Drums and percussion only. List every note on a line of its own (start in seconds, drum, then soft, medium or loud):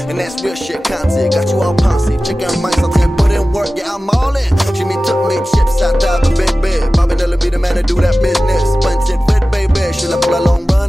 0.17 tombak tek medium
0.32 tombak ka soft
0.45 tombak tek medium
0.61 tombak ka medium
0.75 tombak tek medium
0.89 tombak ka medium
1.04 tombak dum medium
1.33 tombak ka soft
1.62 tombak tek medium
1.90 tombak tek medium
2.20 tombak ka soft
2.49 tombak tek medium
2.77 tombak dum medium
3.06 tombak ka soft
3.35 tombak tek medium
3.64 tombak tek medium
3.93 tombak ka soft
4.22 tombak tek medium
4.51 tombak dum medium
4.80 tombak ka soft
5.08 tombak tek medium
5.37 tombak tek medium
5.66 tombak ka soft
5.94 tombak tek medium
6.23 tombak dum medium
6.53 tombak ka soft
6.82 tombak tek medium
7.11 tombak tek medium
7.27 tombak ka soft
7.41 tombak tek soft
7.56 tombak ka medium
7.70 tombak tek medium
7.84 tombak ka medium
7.99 tombak dum loud
8.84 tombak tek medium
9.14 tombak ka soft
9.42 tombak tek medium
9.71 tombak dum medium
10.00 tombak ka soft
10.29 tombak tek medium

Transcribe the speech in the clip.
And that's real shit candy Got you all pensive. Chicken mice en train de put in work. Yeah I'm all in. J'ai mis toutes mes chips à table Big big. Bobby Nella be the man to do that business. Pas une petite vite baby. Je suis là pour la long run.